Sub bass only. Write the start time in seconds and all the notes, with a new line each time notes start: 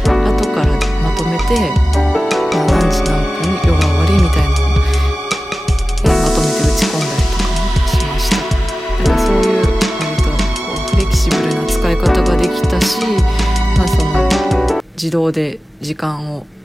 0.06 G1
0.64 F#1
1.18 F#1
1.39 F#1
1.56 D2
1.76 D2
2.68 E1
3.06 E1
3.44 E2
3.64 E2
4.19 C#2
5.69 E1
6.06 D1
6.64 F#1
7.19 E1
7.94 E1
8.14 E1
8.31 F#1
8.51 F#1
8.89 E1
9.06 D1
9.64 E1
10.18 F#1
10.76 G#1
10.93 G#1
11.68 E1
12.06 G1
12.64 B1
13.18 A1
13.93 A1
14.14 A1
14.31 B1
14.51 B1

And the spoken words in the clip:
後からまとめて、まあ、何時何分ヨガ終わりみたいのをえーまとめて打ち込んだりとかもしましたなんかそういう割とこうフレキシブルな使い方ができたし、まあ、その自動で時間を